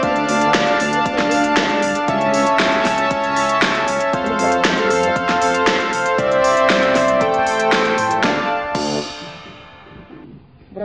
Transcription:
<<
  \new Staff \with { instrumentName = "Supersaw synth" } { \time 4/4 \key d \minor \tempo 4 = 117 <d' d'' f'' a''>1 | <cis' cis'' e'' a''>1 | <a' c'' f''>1 | <c' d'' e''>2 <a a' g''>2 |
<d' d'' f'' a''>8 r2. r8 | }
  \new Staff \with { instrumentName = "Detuned saw bass" } { \clef bass \time 4/4 \key d \minor d,8 d,8 d,16 r16 d,8 d,16 d,16 d,8 d,16 r16 d,,16 r16 | cis,8 cis,16 r16 cis,8 cis,8 cis,16 cis,16 cis,8 cis,8 cis,16 r16 | f,8 f,8 f,16 r16 f,8 f,16 f,16 f,8 f,16 r16 f,,16 r16 | c,8 c,16 r16 c,8 c,8 a,,16 a,,16 a,,8 a,,8 a,8 |
d,16 r8. d,8 r2 r8 | }
  \new DrumStaff \with { instrumentName = "Drums" } \drummode { \time 4/4 <hh bd>16 hh16 hho16 hh16 <hh sn>16 hh16 hho16 hh16 <hh bd>16 <hh sn>16 hho16 hh16 <hh sn>16 hh16 hho16 hh16 | <hh bd>16 hh16 hho16 hh16 <hh sn>16 hh16 <hho sn>16 hh16 <hh bd>16 hh16 hho16 hh16 <hh sn>16 hh16 hho16 hh16 | <hh bd>16 hh16 hho16 hh16 <hh sn>16 hh16 hho16 hh16 <hh bd>16 <hh sn>16 hho16 hh16 <hh sn>16 hh16 hho16 hh16 | <hh bd>16 hh16 hho16 hh16 <hh sn>16 hh16 <hho sn>16 hh16 <hh bd>16 hh16 hho16 hh16 <hh sn>16 hh16 hho16 hh16 |
<bd sn>4 <cymc bd>4 r4 r4 | }
>>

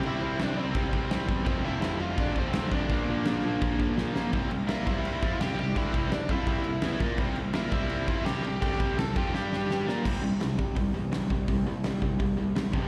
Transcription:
<<
  \new Staff \with { instrumentName = "Overdriven electric guitar" } { \time 4/4 \key c \mixolydian \tempo 4 = 168 << { e''4 d''8 c''4. r4 | c''8 e''4 f''8 d''8 c''4 d''8~ | d''2. r4 | r4 e''8 e''4. g''8 g''8 |
e''8.~ e''32 c''32 d''8 e''2 r8 | r4 e''8 e''4. g''8 g''8 | g''4 a''8 g''2 r8 | r1 |
r1 | } \\ { e'4 d'8 c'4. r4 | c'8 e'4 f'8 d'8 c'4 d'8~ | d'2. r4 | r4 e'8 e'4. g'8 g'8 |
e'4 d'8 e'2 r8 | r4 e'8 e'4. g'8 g'8 | g'4 a'8 g'2 r8 | r1 |
r1 | } >> }
  \new Staff \with { instrumentName = "Distorted electric guitar" } { \clef bass \time 4/4 \key c \mixolydian <c g c'>8 <c g c'>8 <c g c'>8 <c g c'>8 <c g c'>8 <c g c'>8 <c g c'>8 <c g c'>8 | <f, c f>8 <f, c f>8 <f, c f>8 <f, c f>8 <f, c f>8 <f, c f>8 <f, c f>8 <f, c f>8 | <bes, f bes>8 <bes, f bes>8 <bes, f bes>8 <bes, f bes>8 <bes, f bes>8 <bes, f bes>8 <bes, f bes>8 <bes, f bes>8 | <c g c'>8 <c g>8 <bes f' bes'>8 <c g c'>4 <f c' f'>8 <c g c'>8 <c g>8 |
<d a d'>8 <c g c'>8 <c g>8 <f c' f'>8 <c g c'>8 <c g>8 <e b e'>8 <bes f' bes'>8 | <c g c'>8 <c g>8 <bes f' bes'>8 <c g c'>4 <f c' f'>8 <c g c'>8 <c g>8 | <d a d'>8 <c g c'>8 <c g>8 <f c' f'>8 <g d' g'>4. <bes f' bes'>8 | <c g c'>8 <c g>8 <c g>8 <c g>8 <c g>8 <c g>8 <c g>8 <c g>8 |
<c g>8 <c g>8 <c g>8 <c g>8 <c g>8 <c g>8 <c g>8 <f, c f>8 | }
  \new Staff \with { instrumentName = "Distorted electric guitar" } { \clef bass \time 4/4 \key c \mixolydian <c g c'>8 <c g c'>8 <c g c'>8 <c g c'>8 <c g c'>8 <c g c'>8 <c g c'>8 <c g c'>8 | <f, c f>8 <f, c f>8 <f, c f>8 <f, c f>8 <f, c f>8 <f, c f>8 <f, c f>8 <f, c f>8 | <bes, f bes>8 <bes, f bes>8 <bes, f bes>8 <bes, f bes>8 <bes, f bes>8 <bes, f bes>8 <bes, f bes>8 <bes, f bes>8 | <c g c'>8 <c g>8 <bes f' bes'>8 <c g c'>4 <f c' f'>8 <c g c'>8 <c g>8 |
<d a d'>8 <c g c'>8 <c g>8 <f c' f'>8 <c g c'>8 <c g>8 <e b e'>8 <bes f' bes'>8 | <c g c'>8 <c g>8 <bes f' bes'>8 <c g c'>4 <f c' f'>8 <c g c'>8 <c g>8 | <d a d'>8 <c g c'>8 <c g>8 <f c' f'>8 <g d' g'>4. <bes f' bes'>8 | <c g c'>8 <c g>8 <c g>8 <c g>8 <c g>8 <c g>8 <c g>8 <c g>8 |
<c g>8 <c g>8 <c g>8 <c g>8 <c g>8 <c g>8 <c g>8 <f, c f>8 | }
  \new Staff \with { instrumentName = "Distorted electric guitar" } { \clef bass \time 4/4 \key c \mixolydian <c g c'>2. <c g c'>8 r8 | <f, c f>2.~ <f, c f>8 <f, c f>8 | <bes, f bes>2.~ <bes, f bes>8 <bes, f bes>8 | <c g c'>8 <c g>8 <bes f' bes'>8 <c g c'>4 <f c' f'>8 <c g c'>8 <c g>8 |
<d a d'>8 <c g c'>8 <c g>8 <f c' f'>8 <c g c'>8 <c g>8 <e b e'>8 <bes f' bes'>8 | <c g c'>8 <c g>8 <bes f' bes'>8 <c g c'>4 <f c' f'>8 <c g c'>8 <c g>8 | <d a d'>8 <c g c'>8 <c g>8 <f c' f'>8 <g d' g'>4. <bes f' bes'>8 | r1 |
r1 | }
  \new Staff \with { instrumentName = "Picked electric bass" } { \clef bass \time 4/4 \key c \mixolydian c,8 c,8 c,8 c,8 c,8 c,8 c,8 e,8 | f,,8 f,,8 f,,8 f,,8 bes,,8 f,,8 d,4 | bes,,8 bes,,8 bes,,8 bes,,8 bes,,8 bes,,8 bes,,8 bes,,8 | c,8 c,8 bes,8 c,4 f,8 c,8 c,8 |
d,8 c,8 c,8 f,8 c,8 c,8 e,8 bes,8 | c,8 c,8 bes,8 c,4 f,8 c,8 c,8 | d,8 c,8 c,8 f,8 g,4. bes,8 | c,8 c,8 c,8 c8 c,8 e,8 c,8 c,8 |
c,8 c,8 c,8 c,8 c,8 c,8 c,8 f,,8 | }
  \new DrumStaff \with { instrumentName = "Drums" } \drummode { \time 4/4 cymc4 <cymc sn>4 <cymc bd>8 bd8 <cymc sn>8 bd8 | <cymc bd>4 <cymc sn>4 <cymc bd>8 bd8 <cymc sn>8 bd8 | <cymc bd>4 <cymc sn>4 <cymc bd>8 bd8 sn8 sn8 | <cymc bd>8 cymc8 <cymc sn>8 <cymc bd>8 cymc8 <cymc bd>8 <cymc sn>8 cymc8 |
<cymc bd>8 <cymc bd>8 <cymc sn>8 <cymc bd>8 <cymc bd>8 cymc8 <cymc sn>8 <cymc bd>8 | <cymc bd>8 cymc8 <cymc sn>8 <cymc bd>8 cymc8 <cymc bd>8 <cymc sn>8 cymc8 | <cymc bd>8 <cymc bd>8 <cymc sn>8 <cymc bd>8 sn8 sn8 sn8 sn8 | <cymc bd>4 <hho sn>8 bd8 <hho bd>4 <hho sn>8 bd8 |
<hho bd>4 <hho sn>8 bd8 <hho bd>4 <hho sn>8 bd8 | }
>>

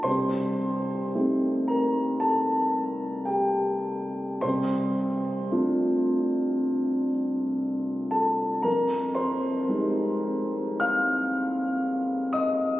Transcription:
\new Staff \with { instrumentName = "Grand piano" } { \time 4/4 \key c \dorian \tempo 4 = 57 << { <c'' c'''>4. <bes' bes''>8 <a' a''>4 <g' g''>4 | <c'' c'''>2~ <c'' c'''>8 r4 <a' a''>8 | <bes' bes''>8 <c'' c'''>4. <f'' f'''>4. <ees'' ees'''>8 | } \\ { c,4 <a c' ees' g'>2. | c,4 <a c' d' f'>2. | f,4 <aes c' ees' g'>2. | } >> }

